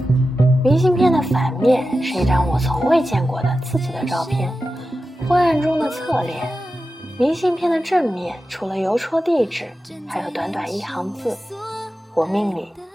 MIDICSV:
0, 0, Header, 1, 7, 480
1, 0, Start_track
1, 0, Tempo, 603015
1, 1762, Time_signature, 5, 2, 24, 8
1, 5585, Tempo, 611621
1, 9722, End_track
2, 0, Start_track
2, 0, Title_t, "Violin section"
2, 0, Program_c, 0, 48
2, 4148, Note_on_c, 0, 91, 42
2, 4151, Note_on_c, 0, 87, 39
2, 8186, Note_off_c, 0, 91, 0
2, 8674, Note_off_c, 0, 87, 0
2, 9722, End_track
3, 0, Start_track
3, 0, Title_t, "Violin section"
3, 0, Program_c, 1, 48
3, 0, Note_on_c, 1, 75, 33
3, 186, Note_off_c, 1, 75, 0
3, 316, Note_on_c, 1, 75, 35
3, 676, Note_off_c, 1, 75, 0
3, 1278, Note_on_c, 1, 75, 34
3, 1637, Note_off_c, 1, 75, 0
3, 2247, Note_on_c, 1, 77, 42
3, 2604, Note_off_c, 1, 77, 0
3, 2723, Note_on_c, 1, 77, 41
3, 3076, Note_off_c, 1, 77, 0
3, 3674, Note_on_c, 1, 77, 46
3, 4029, Note_off_c, 1, 77, 0
3, 4629, Note_on_c, 1, 75, 50
3, 4985, Note_off_c, 1, 75, 0
3, 5116, Note_on_c, 1, 75, 48
3, 5469, Note_off_c, 1, 75, 0
3, 6065, Note_on_c, 1, 75, 38
3, 6421, Note_off_c, 1, 75, 0
3, 7026, Note_on_c, 1, 77, 37
3, 7379, Note_off_c, 1, 77, 0
3, 7494, Note_on_c, 1, 77, 30
3, 7852, Note_off_c, 1, 77, 0
3, 8458, Note_on_c, 1, 77, 24
3, 8823, Note_off_c, 1, 77, 0
3, 9722, End_track
4, 0, Start_track
4, 0, Title_t, "Analog synth bass"
4, 0, Program_c, 2, 38
4, 73, Note_on_c, 2, 48, 48
4, 218, Note_off_c, 2, 48, 0
4, 314, Note_on_c, 2, 48, 67
4, 460, Note_off_c, 2, 48, 0
4, 559, Note_on_c, 2, 48, 46
4, 703, Note_off_c, 2, 48, 0
4, 799, Note_on_c, 2, 60, 55
4, 944, Note_off_c, 2, 60, 0
4, 1041, Note_on_c, 2, 48, 70
4, 1185, Note_off_c, 2, 48, 0
4, 1288, Note_on_c, 2, 60, 49
4, 1430, Note_off_c, 2, 60, 0
4, 1533, Note_on_c, 2, 60, 48
4, 1674, Note_off_c, 2, 60, 0
4, 1768, Note_on_c, 2, 48, 61
4, 1911, Note_off_c, 2, 48, 0
4, 2014, Note_on_c, 2, 48, 46
4, 2156, Note_off_c, 2, 48, 0
4, 2251, Note_on_c, 2, 60, 44
4, 2394, Note_off_c, 2, 60, 0
4, 2495, Note_on_c, 2, 48, 51
4, 2636, Note_off_c, 2, 48, 0
4, 2733, Note_on_c, 2, 48, 69
4, 2873, Note_off_c, 2, 48, 0
4, 2971, Note_on_c, 2, 48, 49
4, 3110, Note_off_c, 2, 48, 0
4, 3206, Note_on_c, 2, 60, 53
4, 3345, Note_off_c, 2, 60, 0
4, 3437, Note_on_c, 2, 48, 66
4, 3579, Note_off_c, 2, 48, 0
4, 3677, Note_on_c, 2, 60, 49
4, 3819, Note_off_c, 2, 60, 0
4, 3918, Note_on_c, 2, 60, 51
4, 4059, Note_off_c, 2, 60, 0
4, 4154, Note_on_c, 2, 48, 61
4, 4296, Note_off_c, 2, 48, 0
4, 4394, Note_on_c, 2, 48, 47
4, 4537, Note_off_c, 2, 48, 0
4, 4634, Note_on_c, 2, 60, 45
4, 4777, Note_off_c, 2, 60, 0
4, 4872, Note_on_c, 2, 48, 54
4, 5014, Note_off_c, 2, 48, 0
4, 5115, Note_on_c, 2, 48, 66
4, 5256, Note_off_c, 2, 48, 0
4, 5357, Note_on_c, 2, 48, 45
4, 5498, Note_off_c, 2, 48, 0
4, 5599, Note_on_c, 2, 60, 50
4, 5739, Note_off_c, 2, 60, 0
4, 5832, Note_on_c, 2, 48, 61
4, 5974, Note_off_c, 2, 48, 0
4, 6064, Note_on_c, 2, 60, 50
4, 6208, Note_off_c, 2, 60, 0
4, 6308, Note_on_c, 2, 60, 44
4, 6450, Note_off_c, 2, 60, 0
4, 6541, Note_on_c, 2, 48, 61
4, 6685, Note_off_c, 2, 48, 0
4, 6777, Note_on_c, 2, 48, 43
4, 6922, Note_off_c, 2, 48, 0
4, 7018, Note_on_c, 2, 60, 45
4, 7162, Note_off_c, 2, 60, 0
4, 7257, Note_on_c, 2, 48, 47
4, 7401, Note_off_c, 2, 48, 0
4, 7498, Note_on_c, 2, 48, 68
4, 7642, Note_off_c, 2, 48, 0
4, 7741, Note_on_c, 2, 48, 39
4, 7884, Note_off_c, 2, 48, 0
4, 7981, Note_on_c, 2, 60, 44
4, 8124, Note_off_c, 2, 60, 0
4, 8221, Note_on_c, 2, 48, 56
4, 8365, Note_off_c, 2, 48, 0
4, 8464, Note_on_c, 2, 60, 41
4, 8610, Note_off_c, 2, 60, 0
4, 8716, Note_on_c, 2, 60, 41
4, 8859, Note_off_c, 2, 60, 0
4, 9722, End_track
5, 0, Start_track
5, 0, Title_t, "Cello section"
5, 0, Program_c, 3, 48
5, 800, Note_on_c, 3, 43, 45
5, 1181, Note_off_c, 3, 43, 0
5, 1759, Note_on_c, 3, 48, 47
5, 2142, Note_off_c, 3, 48, 0
5, 3191, Note_on_c, 3, 48, 53
5, 3568, Note_off_c, 3, 48, 0
5, 4149, Note_on_c, 3, 48, 59
5, 4528, Note_off_c, 3, 48, 0
5, 5587, Note_on_c, 3, 43, 49
5, 5966, Note_off_c, 3, 43, 0
5, 6543, Note_on_c, 3, 48, 51
5, 6921, Note_off_c, 3, 48, 0
5, 7977, Note_on_c, 3, 48, 34
5, 8358, Note_off_c, 3, 48, 0
5, 9722, End_track
6, 0, Start_track
6, 0, Title_t, "Double bass section"
6, 0, Program_c, 4, 48
6, 1770, Note_on_c, 4, 36, 50
6, 2148, Note_off_c, 4, 36, 0
6, 4158, Note_on_c, 4, 36, 58
6, 4532, Note_off_c, 4, 36, 0
6, 6550, Note_on_c, 4, 36, 47
6, 6925, Note_off_c, 4, 36, 0
6, 9722, End_track
7, 0, Start_track
7, 0, Title_t, "Impact"
7, 0, Program_c, 5, 103
7, 0, Note_on_c, 5, 60, 35
7, 1762, Note_off_c, 5, 60, 0
7, 9722, End_track
0, 0, End_of_file